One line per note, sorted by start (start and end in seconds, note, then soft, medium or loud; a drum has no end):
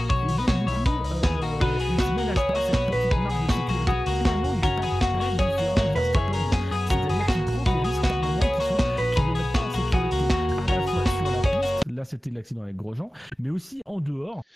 0.10 0.42 B1 medium
0.10 0.37 F#4 medium
0.10 0.36 C#5 medium
0.10 kick loud
0.10 closed hi-hat medium
0.28 open hi-hat medium
0.38 0.48 D#4 medium
0.38 0.48 B4 medium
0.47 0.64 B2 medium
0.47 0.67 F#4 medium
0.47 0.66 C#5 medium
0.47 kick loud
0.47 snare medium
0.47 closed hi-hat medium
0.66 1.05 B1 medium
0.66 0.86 E4 soft
0.66 0.85 C#5 medium
0.66 open hi-hat medium
0.86 1.22 D#4 medium
0.86 1.21 B4 medium
0.86 kick loud
0.86 closed hi-hat medium
1.04 1.20 C#2 medium
1.04 open hi-hat medium
1.23 1.41 D#2 medium
1.23 1.42 B3 soft
1.23 1.42 G#4 medium
1.23 kick loud
1.23 snare loud
1.23 closed hi-hat medium
1.41 1.58 A#1 medium
1.41 1.62 A#3 medium
1.41 1.61 F#4 medium
1.41 open hi-hat medium
1.61 1.89 B1 medium
1.61 1.81 D#4 medium
1.61 1.99 F#4 medium
1.61 1.80 B4 medium
1.61 kick loud
1.61 crash medium
1.79 1.99 B3 soft
1.79 1.99 G#4 medium
1.79 open hi-hat medium
1.89 2.70 C#2 medium
1.98 2.18 B3 medium
1.98 2.17 F#4 medium
1.98 2.34 F#4 medium
1.98 kick medium
1.98 snare medium
1.98 closed hi-hat medium
2.18 2.37 A#3 medium
2.18 2.36 F#4 medium
2.18 open hi-hat medium
2.36 2.56 B3 medium
2.36 2.55 G#4 medium
2.36 2.92 C#5 loud
2.36 kick loud
2.36 closed hi-hat medium
2.55 2.75 A#3 medium
2.55 2.73 F#4 medium
2.55 open hi-hat medium
2.73 2.90 B1 medium
2.73 3.10 B3 medium
2.73 3.10 F#4 medium
2.73 kick loud
2.73 snare loud
2.73 closed hi-hat medium
2.92 3.09 A#1 medium
2.92 3.12 B4 medium
2.92 open hi-hat medium
3.11 3.51 B1 medium
3.11 3.31 D#4 medium
3.11 3.87 G#4 medium
3.11 3.30 B4 medium
3.11 kick loud
3.11 closed hi-hat medium
3.30 3.50 B3 soft
3.30 3.50 G#4 medium
3.30 open hi-hat medium
3.49 3.66 B2 medium
3.49 3.69 B3 medium
3.49 3.68 F#4 medium
3.49 kick medium
3.49 snare medium
3.49 closed hi-hat medium
3.68 4.01 B1 medium
3.68 3.88 A#3 soft
3.68 3.88 F#4 medium
3.68 open hi-hat medium
3.87 4.07 B3 medium
3.87 4.23 F#4 medium
3.87 4.06 G#4 medium
3.87 kick loud
3.87 closed hi-hat medium
4.06 4.23 C#2 medium
4.06 4.26 A#3 medium
4.06 4.25 F#4 medium
4.06 open hi-hat medium
4.25 4.45 D#2 medium
4.25 4.62 A#3 medium
4.25 4.52 F#4 medium
4.25 4.62 F#4 medium
4.25 kick loud
4.25 snare loud
4.25 closed hi-hat medium
4.44 4.84 F#1 medium
4.44 open hi-hat medium
4.62 4.83 C#4 medium
4.62 5.00 F#4 medium
4.62 4.82 A#4 medium
4.62 kick loud
4.62 closed hi-hat medium
4.82 5.02 B3 medium
4.82 5.01 G#4 medium
4.82 open hi-hat medium
4.92 5.73 F#1 medium
5.01 5.20 A#3 medium
5.01 5.36 F#4 medium
5.01 5.19 F#4 medium
5.01 kick medium
5.01 snare medium
5.01 closed hi-hat medium
5.20 5.40 A#3 medium
5.20 5.39 F#4 medium
5.20 open hi-hat medium
5.39 5.58 C#4 medium
5.39 5.57 G#4 medium
5.39 5.92 C#5 medium
5.39 kick loud
5.39 closed hi-hat medium
5.58 5.76 A#3 medium
5.58 5.75 F#4 medium
5.58 open hi-hat medium
5.76 5.93 G#1 medium
5.76 6.13 A#3 medium
5.76 6.12 F#4 medium
5.76 kick loud
5.76 snare loud
5.76 closed hi-hat medium
5.95 6.11 E1 medium
5.95 6.15 B4 medium
5.95 open hi-hat medium
6.14 6.47 F#1 medium
6.14 6.34 E4 medium
6.14 6.90 G#4 medium
6.14 6.33 C#5 medium
6.14 kick loud
6.14 closed hi-hat medium
6.33 6.52 C#4 medium
6.33 6.53 A#4 medium
6.33 open hi-hat medium
6.52 6.68 F#2 medium
6.52 6.72 C#4 medium
6.52 6.70 G#4 medium
6.52 kick medium
6.52 snare medium
6.52 closed hi-hat medium
6.71 7.03 F#2 medium
6.71 6.91 B3 medium
6.71 6.90 G#4 medium
6.71 open hi-hat medium
6.90 7.10 C#4 medium
6.90 7.20 F#4 medium
6.90 7.09 A#4 medium
6.90 kick loud
6.90 closed hi-hat medium
7.09 7.28 F#1 medium
7.09 7.28 B3 medium
7.09 7.28 G#4 medium
7.09 open hi-hat medium
7.21 7.28 G#4 medium
7.28 7.44 G#1 medium
7.28 7.64 A#3 medium
7.28 7.64 F#4 medium
7.28 7.55 F#4 medium
7.28 kick medium
7.28 snare loud
7.28 closed hi-hat medium
7.47 7.63 A#1 medium
7.47 open hi-hat medium
7.66 7.94 B1 medium
7.66 7.85 D#4 medium
7.66 8.03 F#4 medium
7.66 7.84 B4 medium
7.66 kick loud
7.66 closed hi-hat medium
7.84 8.03 B3 medium
7.84 8.03 G#4 medium
7.84 open hi-hat medium
7.94 8.75 C#2 medium
8.03 8.23 B3 medium
8.03 8.21 F#4 medium
8.03 8.39 F#4 medium
8.03 kick medium
8.03 snare medium
8.03 closed hi-hat medium
8.23 8.42 A#3 medium
8.23 8.41 F#4 medium
8.23 open hi-hat medium
8.41 8.61 B3 medium
8.41 8.60 G#4 medium
8.41 8.98 C#5 medium
8.41 kick loud
8.41 closed hi-hat medium
8.60 8.79 A#3 medium
8.60 8.77 F#4 medium
8.60 open hi-hat medium
8.78 8.95 B1 medium
8.78 9.15 B3 soft
8.78 9.14 F#4 medium
8.78 kick loud
8.78 snare loud
8.78 closed hi-hat medium
8.97 9.14 A#1 medium
8.97 9.17 B4 medium
8.97 open hi-hat medium
9.16 9.56 B1 medium
9.16 9.36 D#4 medium
9.16 9.94 G#4 medium
9.16 9.35 B4 medium
9.16 kick loud
9.16 closed hi-hat medium
9.35 9.54 B3 medium
9.35 9.54 G#4 medium
9.35 open hi-hat medium
9.54 9.71 B2 medium
9.54 9.74 B3 medium
9.54 9.73 F#4 medium
9.54 kick medium
9.54 snare medium
9.54 closed hi-hat medium
9.74 10.06 B1 medium
9.74 9.93 A#3 medium
9.74 9.93 F#4 medium
9.74 open hi-hat medium
9.92 10.12 B3 medium
9.92 10.29 F#4 medium
9.92 10.12 G#4 medium
9.92 kick loud
9.92 closed hi-hat medium
10.11 10.28 C#2 medium
10.11 10.31 A#3 medium
10.11 10.30 F#4 medium
10.11 open hi-hat medium
10.30 10.50 D#2 medium
10.30 10.67 A#3 medium
10.30 10.66 F#4 medium
10.30 10.57 F#4 medium
10.30 kick medium
10.30 snare loud
10.30 closed hi-hat medium
10.49 10.89 F#1 medium
10.49 open hi-hat medium
10.68 10.88 C#4 medium
10.68 11.05 F#4 medium
10.68 10.87 A#4 medium
10.68 kick loud
10.68 closed hi-hat medium
10.86 11.07 B3 medium
10.86 11.06 G#4 medium
10.86 open hi-hat medium
10.96 11.77 F#1 medium
11.06 11.25 A#3 medium
11.06 11.24 F#4 medium
11.06 11.42 F#4 medium
11.06 kick medium
11.06 snare medium
11.06 closed hi-hat medium
11.25 11.44 A#3 soft
11.25 11.43 F#4 medium
11.25 open hi-hat medium
11.44 11.63 C#4 medium
11.44 11.62 G#4 medium
11.44 11.83 C#5 medium
11.44 kick loud
11.44 closed hi-hat medium
11.62 11.81 A#3 soft
11.62 11.81 F#4 medium
11.62 open hi-hat medium